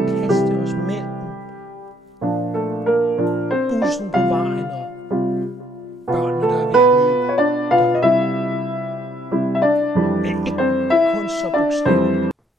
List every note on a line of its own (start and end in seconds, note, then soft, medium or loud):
0.00 0.26 C3 soft
0.00 0.26 E3 soft
0.00 0.26 G3 soft
0.00 0.25 A3 medium
0.00 0.24 A4 medium
0.29 1.22 C3 soft
0.29 1.22 E3 soft
0.29 1.87 G3 medium
0.29 1.86 G4 medium
2.21 3.17 A#2 soft
2.21 3.17 F3 soft
2.21 3.17 D4 soft
2.54 2.85 A3 soft
2.54 2.84 A4 medium
2.86 3.47 A#3 medium
2.86 3.53 A#4 medium
3.18 3.47 A#2 soft
3.18 3.47 F3 soft
3.18 3.48 D4 soft
3.51 3.81 C4 medium
3.51 3.81 C5 medium
3.82 3.90 D4 medium
3.82 3.89 D5 medium
4.14 4.57 C3 soft
4.14 4.57 G3 soft
4.14 4.58 F4 medium
4.14 4.83 F5 medium
5.11 5.40 C3 soft
5.11 5.40 G3 soft
5.11 5.40 F4 soft
6.08 7.69 B2 soft
6.08 6.72 B3 soft
6.08 7.70 F4 medium
6.41 6.71 A3 medium
6.41 6.74 A4 medium
6.74 7.26 B3 medium
6.74 7.32 B4 loud
7.29 7.36 C#5 medium
7.38 7.68 D4 medium
7.38 7.70 D5 medium
7.71 7.99 B2 soft
7.71 7.99 B3 soft
7.71 7.94 F4 medium
7.71 7.96 F5 medium
7.95 8.01 D#5 medium
8.02 9.30 C3 soft
8.02 9.30 G3 soft
8.02 9.30 E4 medium
8.02 9.53 E5 medium
9.31 9.60 C3 soft
9.31 9.59 G3 soft
9.31 9.60 E4 medium
9.55 9.62 E5 medium
9.62 10.55 D4 medium
9.62 10.61 D5 medium
9.95 10.87 F2 soft
9.95 10.87 E3 soft
9.95 10.87 G3 medium
10.58 10.89 C4 medium
10.58 10.91 C5 medium
10.90 11.51 E4 medium
10.90 11.56 E5 medium
11.54 11.85 D4 medium
11.54 11.84 D5 medium
11.85 12.29 F2 medium
11.85 12.29 E3 soft
11.85 12.29 G3 medium
11.85 12.31 C4 medium
11.85 12.31 C5 medium